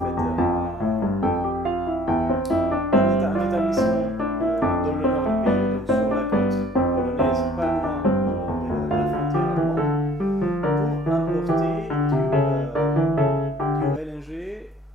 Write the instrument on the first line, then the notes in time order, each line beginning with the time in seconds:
grand piano
Already playing: F2 G4 A#5
0.17 E2
0.38 F2 F4 A5
0.80 A2
1.02 G2
1.22 F2 A4 G5
1.44 G4
1.65 F4 F5
1.87 E4
2.07 E2 E4 G5
2.29 C4
2.50 F2 E4
2.71 D4
2.93 G2 C4 E5
3.35 F4 D5
3.57 E4
3.77 A2 C4 C5
4.20 D4
4.41 E4
4.62 F2 D4 A4
5.04 C4
5.25 A3
5.46 G2 B3 D5
5.89 A2 C4 C5
6.11 D4
6.32 G2 B3 D5
6.75 F2 C4
6.98 B3
7.19 E2 C4 E5
7.62 E4 G5
7.83 D4
8.05 G2 C4
8.27 F2
8.48 E2
8.70 D2
8.91 D2 F4 F5
9.13 D3
9.34 F3 G4
9.56 E3
9.77 D3 A4
10.20 G3
10.41 F3
10.63 D3 A#4 D5
11.06 E3
11.27 F3
11.49 E3 G4
11.90 D3
12.12 C3
12.32 C#3 A4 E5
12.75 D3 A#4 D5
12.96 E3
13.17 C#3 A4 E5
13.60 D3 G4
13.81 C#3